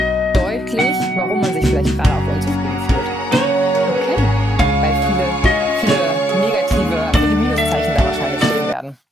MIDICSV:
0, 0, Header, 1, 7, 480
1, 0, Start_track
1, 0, Key_signature, 6, "major"
1, 0, Tempo, 848057
1, 1158, Time_signature, 6, 3, 24, 8
1, 4939, End_track
2, 0, Start_track
2, 0, Title_t, "String section"
2, 0, Program_c, 0, 48
2, 1157, Note_on_c, 0, 78, 76
2, 1158, Note_on_c, 0, 73, 78
2, 1160, Note_on_c, 0, 68, 82
2, 1160, Note_on_c, 0, 82, 88
2, 2584, Note_off_c, 0, 78, 0
2, 2585, Note_off_c, 0, 82, 0
2, 2597, Note_on_c, 0, 85, 89
2, 2599, Note_on_c, 0, 77, 73
2, 4017, Note_off_c, 0, 73, 0
2, 4019, Note_off_c, 0, 68, 0
2, 4025, Note_off_c, 0, 85, 0
2, 4026, Note_off_c, 0, 77, 0
2, 4037, Note_on_c, 0, 81, 90
2, 4038, Note_on_c, 0, 62, 79
2, 4038, Note_on_c, 0, 69, 83
2, 4038, Note_on_c, 0, 78, 79
2, 4939, Note_off_c, 0, 62, 0
2, 4939, Note_off_c, 0, 69, 0
2, 4939, Note_off_c, 0, 78, 0
2, 4939, Note_off_c, 0, 81, 0
2, 4939, End_track
3, 0, Start_track
3, 0, Title_t, "Lead electric guitar"
3, 0, Program_c, 1, 29
3, 0, Note_on_c, 1, 75, 95
3, 446, Note_on_c, 1, 78, 99
3, 460, Note_off_c, 1, 75, 0
3, 959, Note_off_c, 1, 78, 0
3, 1884, Note_on_c, 1, 73, 112
3, 2212, Note_off_c, 1, 73, 0
3, 2212, Note_on_c, 1, 71, 112
3, 2339, Note_off_c, 1, 71, 0
3, 2602, Note_on_c, 1, 77, 100
3, 3088, Note_on_c, 1, 75, 97
3, 3095, Note_off_c, 1, 77, 0
3, 3330, Note_off_c, 1, 75, 0
3, 3332, Note_on_c, 1, 73, 91
3, 3844, Note_off_c, 1, 73, 0
3, 4047, Note_on_c, 1, 74, 107
3, 4288, Note_off_c, 1, 74, 0
3, 4290, Note_on_c, 1, 76, 102
3, 4763, Note_off_c, 1, 76, 0
3, 4765, Note_on_c, 1, 74, 99
3, 4939, Note_off_c, 1, 74, 0
3, 4939, End_track
4, 0, Start_track
4, 0, Title_t, "Clean electric guitar"
4, 0, Program_c, 2, 27
4, 1153, Note_on_c, 2, 42, 95
4, 1157, Note_on_c, 2, 49, 88
4, 1159, Note_on_c, 2, 54, 93
4, 1161, Note_on_c, 2, 58, 93
4, 1163, Note_on_c, 2, 61, 108
4, 1166, Note_on_c, 2, 68, 97
4, 1508, Note_off_c, 2, 68, 0
4, 1514, Note_off_c, 2, 61, 0
4, 1515, Note_on_c, 2, 68, 65
4, 1516, Note_off_c, 2, 42, 0
4, 1518, Note_off_c, 2, 49, 0
4, 1519, Note_off_c, 2, 54, 0
4, 1520, Note_off_c, 2, 58, 0
4, 1521, Note_on_c, 2, 61, 58
4, 1526, Note_on_c, 2, 58, 57
4, 1532, Note_on_c, 2, 54, 55
4, 1627, Note_off_c, 2, 54, 0
4, 1634, Note_off_c, 2, 58, 0
4, 1634, Note_on_c, 2, 54, 76
4, 1637, Note_off_c, 2, 68, 0
4, 1638, Note_off_c, 2, 61, 0
4, 1641, Note_on_c, 2, 58, 77
4, 1645, Note_on_c, 2, 61, 84
4, 1650, Note_on_c, 2, 68, 76
4, 1747, Note_off_c, 2, 68, 0
4, 1754, Note_off_c, 2, 61, 0
4, 1754, Note_on_c, 2, 68, 58
4, 1756, Note_off_c, 2, 54, 0
4, 1760, Note_off_c, 2, 58, 0
4, 1760, Note_on_c, 2, 61, 55
4, 1766, Note_on_c, 2, 58, 49
4, 1770, Note_on_c, 2, 54, 46
4, 1873, Note_off_c, 2, 54, 0
4, 1874, Note_on_c, 2, 42, 80
4, 1876, Note_off_c, 2, 58, 0
4, 1876, Note_off_c, 2, 61, 0
4, 1876, Note_off_c, 2, 68, 0
4, 1877, Note_on_c, 2, 49, 90
4, 1880, Note_on_c, 2, 54, 88
4, 1883, Note_on_c, 2, 58, 95
4, 1883, Note_on_c, 2, 61, 91
4, 1886, Note_on_c, 2, 68, 87
4, 2226, Note_off_c, 2, 68, 0
4, 2233, Note_off_c, 2, 61, 0
4, 2233, Note_on_c, 2, 68, 63
4, 2236, Note_off_c, 2, 42, 0
4, 2236, Note_off_c, 2, 58, 0
4, 2238, Note_off_c, 2, 49, 0
4, 2239, Note_off_c, 2, 54, 0
4, 2239, Note_on_c, 2, 61, 58
4, 2243, Note_on_c, 2, 58, 49
4, 2248, Note_on_c, 2, 54, 49
4, 2345, Note_off_c, 2, 54, 0
4, 2352, Note_off_c, 2, 58, 0
4, 2352, Note_on_c, 2, 54, 66
4, 2356, Note_off_c, 2, 68, 0
4, 2357, Note_off_c, 2, 61, 0
4, 2359, Note_on_c, 2, 58, 69
4, 2364, Note_on_c, 2, 61, 73
4, 2368, Note_on_c, 2, 68, 77
4, 2468, Note_off_c, 2, 68, 0
4, 2474, Note_off_c, 2, 61, 0
4, 2474, Note_on_c, 2, 68, 61
4, 2475, Note_off_c, 2, 54, 0
4, 2479, Note_off_c, 2, 58, 0
4, 2480, Note_on_c, 2, 61, 55
4, 2485, Note_on_c, 2, 58, 57
4, 2491, Note_on_c, 2, 54, 47
4, 2595, Note_off_c, 2, 61, 0
4, 2597, Note_off_c, 2, 68, 0
4, 2597, Note_on_c, 2, 49, 80
4, 2598, Note_off_c, 2, 54, 0
4, 2600, Note_off_c, 2, 58, 0
4, 2600, Note_on_c, 2, 56, 84
4, 2602, Note_on_c, 2, 61, 80
4, 2605, Note_on_c, 2, 65, 85
4, 2608, Note_on_c, 2, 68, 93
4, 2946, Note_off_c, 2, 68, 0
4, 2953, Note_on_c, 2, 68, 57
4, 2955, Note_off_c, 2, 65, 0
4, 2958, Note_off_c, 2, 49, 0
4, 2960, Note_off_c, 2, 56, 0
4, 2961, Note_off_c, 2, 61, 0
4, 2962, Note_on_c, 2, 65, 50
4, 2970, Note_on_c, 2, 61, 50
4, 3074, Note_off_c, 2, 61, 0
4, 3074, Note_on_c, 2, 56, 69
4, 3076, Note_off_c, 2, 68, 0
4, 3079, Note_off_c, 2, 65, 0
4, 3081, Note_on_c, 2, 61, 68
4, 3086, Note_on_c, 2, 65, 69
4, 3091, Note_on_c, 2, 68, 77
4, 3186, Note_off_c, 2, 68, 0
4, 3193, Note_on_c, 2, 68, 58
4, 3195, Note_off_c, 2, 65, 0
4, 3197, Note_off_c, 2, 56, 0
4, 3200, Note_off_c, 2, 61, 0
4, 3202, Note_on_c, 2, 65, 53
4, 3210, Note_on_c, 2, 61, 48
4, 3315, Note_off_c, 2, 61, 0
4, 3316, Note_off_c, 2, 68, 0
4, 3316, Note_on_c, 2, 49, 86
4, 3318, Note_off_c, 2, 65, 0
4, 3320, Note_on_c, 2, 56, 91
4, 3322, Note_on_c, 2, 61, 91
4, 3325, Note_on_c, 2, 65, 98
4, 3327, Note_on_c, 2, 68, 95
4, 3668, Note_off_c, 2, 68, 0
4, 3675, Note_on_c, 2, 68, 59
4, 3677, Note_off_c, 2, 65, 0
4, 3678, Note_off_c, 2, 49, 0
4, 3680, Note_off_c, 2, 56, 0
4, 3681, Note_off_c, 2, 61, 0
4, 3684, Note_on_c, 2, 65, 55
4, 3690, Note_on_c, 2, 61, 45
4, 3795, Note_off_c, 2, 61, 0
4, 3795, Note_on_c, 2, 56, 65
4, 3798, Note_off_c, 2, 68, 0
4, 3800, Note_off_c, 2, 65, 0
4, 3802, Note_on_c, 2, 61, 68
4, 3807, Note_on_c, 2, 65, 67
4, 3812, Note_on_c, 2, 68, 70
4, 3907, Note_off_c, 2, 68, 0
4, 3914, Note_on_c, 2, 68, 58
4, 3917, Note_off_c, 2, 56, 0
4, 3917, Note_off_c, 2, 65, 0
4, 3921, Note_off_c, 2, 61, 0
4, 3923, Note_on_c, 2, 65, 58
4, 3930, Note_on_c, 2, 61, 54
4, 4037, Note_off_c, 2, 68, 0
4, 4037, Note_on_c, 2, 50, 81
4, 4039, Note_on_c, 2, 54, 84
4, 4040, Note_off_c, 2, 61, 0
4, 4042, Note_off_c, 2, 65, 0
4, 4042, Note_on_c, 2, 57, 84
4, 4045, Note_on_c, 2, 62, 85
4, 4048, Note_on_c, 2, 66, 98
4, 4387, Note_off_c, 2, 66, 0
4, 4394, Note_on_c, 2, 66, 61
4, 4396, Note_off_c, 2, 62, 0
4, 4399, Note_off_c, 2, 50, 0
4, 4400, Note_off_c, 2, 54, 0
4, 4402, Note_off_c, 2, 57, 0
4, 4403, Note_on_c, 2, 62, 52
4, 4410, Note_on_c, 2, 57, 45
4, 4512, Note_off_c, 2, 57, 0
4, 4513, Note_on_c, 2, 54, 69
4, 4517, Note_off_c, 2, 62, 0
4, 4517, Note_off_c, 2, 66, 0
4, 4519, Note_on_c, 2, 57, 66
4, 4524, Note_on_c, 2, 62, 70
4, 4530, Note_on_c, 2, 66, 75
4, 4627, Note_off_c, 2, 66, 0
4, 4634, Note_on_c, 2, 66, 60
4, 4636, Note_off_c, 2, 62, 0
4, 4637, Note_off_c, 2, 54, 0
4, 4640, Note_off_c, 2, 57, 0
4, 4643, Note_on_c, 2, 62, 56
4, 4652, Note_on_c, 2, 57, 48
4, 4755, Note_off_c, 2, 57, 0
4, 4756, Note_on_c, 2, 50, 89
4, 4757, Note_off_c, 2, 66, 0
4, 4758, Note_off_c, 2, 62, 0
4, 4760, Note_on_c, 2, 54, 98
4, 4762, Note_on_c, 2, 57, 95
4, 4765, Note_on_c, 2, 62, 91
4, 4767, Note_on_c, 2, 66, 100
4, 4939, Note_off_c, 2, 50, 0
4, 4939, Note_off_c, 2, 54, 0
4, 4939, Note_off_c, 2, 57, 0
4, 4939, Note_off_c, 2, 62, 0
4, 4939, Note_off_c, 2, 66, 0
4, 4939, End_track
5, 0, Start_track
5, 0, Title_t, "Felt piano"
5, 0, Program_c, 3, 0
5, 0, Control_c, 3, 64, 127
5, 0, Note_on_c, 3, 47, 75
5, 0, Note_on_c, 3, 54, 59
5, 201, Note_on_c, 3, 63, 61
5, 431, Note_off_c, 3, 54, 0
5, 440, Note_on_c, 3, 54, 59
5, 684, Note_on_c, 3, 66, 65
5, 916, Note_off_c, 3, 54, 0
5, 924, Note_on_c, 3, 54, 59
5, 1137, Note_off_c, 3, 63, 0
5, 1138, Note_off_c, 3, 47, 0
5, 1147, Note_off_c, 3, 66, 0
5, 1153, Note_off_c, 3, 54, 0
5, 1162, Note_on_c, 3, 54, 69
5, 1166, Control_c, 3, 64, 0
5, 1279, Control_c, 3, 64, 127
5, 1402, Note_on_c, 3, 61, 61
5, 1644, Note_on_c, 3, 70, 64
5, 1877, Note_off_c, 3, 61, 0
5, 1885, Note_on_c, 3, 61, 58
5, 2112, Note_off_c, 3, 70, 0
5, 2121, Note_on_c, 3, 70, 65
5, 2356, Note_off_c, 3, 61, 0
5, 2364, Note_on_c, 3, 61, 63
5, 2578, Note_off_c, 3, 54, 0
5, 2586, Note_off_c, 3, 70, 0
5, 2595, Note_off_c, 3, 61, 0
5, 2602, Note_on_c, 3, 49, 74
5, 2607, Control_c, 3, 64, 0
5, 2693, Control_c, 3, 64, 127
5, 2843, Note_on_c, 3, 56, 57
5, 3083, Note_on_c, 3, 65, 60
5, 3314, Note_off_c, 3, 56, 0
5, 3322, Note_on_c, 3, 56, 59
5, 3560, Note_on_c, 3, 68, 64
5, 3798, Note_off_c, 3, 56, 0
5, 3806, Note_on_c, 3, 56, 61
5, 4019, Note_off_c, 3, 49, 0
5, 4020, Note_off_c, 3, 65, 0
5, 4026, Note_off_c, 3, 68, 0
5, 4036, Note_off_c, 3, 56, 0
5, 4046, Note_on_c, 3, 50, 79
5, 4047, Control_c, 3, 64, 0
5, 4154, Control_c, 3, 64, 127
5, 4285, Note_on_c, 3, 57, 61
5, 4525, Note_on_c, 3, 66, 60
5, 4759, Note_off_c, 3, 57, 0
5, 4767, Note_on_c, 3, 57, 61
5, 4939, Note_off_c, 3, 50, 0
5, 4939, Note_off_c, 3, 57, 0
5, 4939, Note_off_c, 3, 66, 0
5, 4939, End_track
6, 0, Start_track
6, 0, Title_t, "Fingered electric bass"
6, 0, Program_c, 4, 33
6, 0, Note_on_c, 4, 35, 113
6, 895, Note_off_c, 4, 35, 0
6, 916, Note_on_c, 4, 37, 93
6, 1142, Note_off_c, 4, 37, 0
6, 1159, Note_on_c, 4, 30, 114
6, 2337, Note_off_c, 4, 30, 0
6, 2360, Note_on_c, 4, 32, 99
6, 2585, Note_off_c, 4, 32, 0
6, 2599, Note_on_c, 4, 37, 119
6, 3777, Note_off_c, 4, 37, 0
6, 3798, Note_on_c, 4, 39, 95
6, 4025, Note_off_c, 4, 39, 0
6, 4039, Note_on_c, 4, 38, 120
6, 4939, Note_off_c, 4, 38, 0
6, 4939, End_track
7, 0, Start_track
7, 0, Title_t, "Drums"
7, 195, Note_on_c, 9, 51, 50
7, 196, Note_on_c, 9, 36, 95
7, 207, Note_on_c, 9, 38, 40
7, 252, Note_off_c, 9, 51, 0
7, 253, Note_off_c, 9, 36, 0
7, 264, Note_off_c, 9, 38, 0
7, 445, Note_on_c, 9, 38, 64
7, 502, Note_off_c, 9, 38, 0
7, 566, Note_on_c, 9, 38, 64
7, 623, Note_off_c, 9, 38, 0
7, 806, Note_on_c, 9, 38, 89
7, 863, Note_off_c, 9, 38, 0
7, 927, Note_on_c, 9, 38, 102
7, 983, Note_off_c, 9, 38, 0
7, 1048, Note_on_c, 9, 38, 98
7, 1105, Note_off_c, 9, 38, 0
7, 1158, Note_on_c, 9, 51, 80
7, 1159, Note_on_c, 9, 36, 119
7, 1214, Note_off_c, 9, 51, 0
7, 1215, Note_off_c, 9, 36, 0
7, 1399, Note_on_c, 9, 51, 55
7, 1456, Note_off_c, 9, 51, 0
7, 1637, Note_on_c, 9, 36, 101
7, 1637, Note_on_c, 9, 51, 48
7, 1693, Note_off_c, 9, 51, 0
7, 1694, Note_off_c, 9, 36, 0
7, 1879, Note_on_c, 9, 51, 71
7, 1888, Note_on_c, 9, 38, 109
7, 1936, Note_off_c, 9, 51, 0
7, 1944, Note_off_c, 9, 38, 0
7, 2122, Note_on_c, 9, 51, 52
7, 2178, Note_off_c, 9, 51, 0
7, 2365, Note_on_c, 9, 51, 46
7, 2421, Note_off_c, 9, 51, 0
7, 2600, Note_on_c, 9, 36, 118
7, 2600, Note_on_c, 9, 51, 77
7, 2656, Note_off_c, 9, 36, 0
7, 2657, Note_off_c, 9, 51, 0
7, 2841, Note_on_c, 9, 51, 53
7, 2897, Note_off_c, 9, 51, 0
7, 3078, Note_on_c, 9, 36, 98
7, 3078, Note_on_c, 9, 51, 48
7, 3090, Note_on_c, 9, 38, 40
7, 3135, Note_off_c, 9, 36, 0
7, 3135, Note_off_c, 9, 51, 0
7, 3146, Note_off_c, 9, 38, 0
7, 3320, Note_on_c, 9, 51, 68
7, 3329, Note_on_c, 9, 38, 106
7, 3377, Note_off_c, 9, 51, 0
7, 3385, Note_off_c, 9, 38, 0
7, 3560, Note_on_c, 9, 51, 53
7, 3616, Note_off_c, 9, 51, 0
7, 3798, Note_on_c, 9, 36, 86
7, 3802, Note_on_c, 9, 51, 46
7, 3855, Note_off_c, 9, 36, 0
7, 3859, Note_off_c, 9, 51, 0
7, 4038, Note_on_c, 9, 51, 79
7, 4040, Note_on_c, 9, 36, 121
7, 4095, Note_off_c, 9, 51, 0
7, 4096, Note_off_c, 9, 36, 0
7, 4280, Note_on_c, 9, 51, 54
7, 4337, Note_off_c, 9, 51, 0
7, 4519, Note_on_c, 9, 36, 101
7, 4520, Note_on_c, 9, 51, 50
7, 4576, Note_off_c, 9, 36, 0
7, 4576, Note_off_c, 9, 51, 0
7, 4761, Note_on_c, 9, 51, 69
7, 4770, Note_on_c, 9, 38, 113
7, 4818, Note_off_c, 9, 51, 0
7, 4827, Note_off_c, 9, 38, 0
7, 4939, End_track
0, 0, End_of_file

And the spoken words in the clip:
deutlich, warum man sich vielleicht gerade auch unzufrieden fühlt. Okay. Weil viele, viele negative, viele Minuszeichen da wahrscheinlich stehen werden.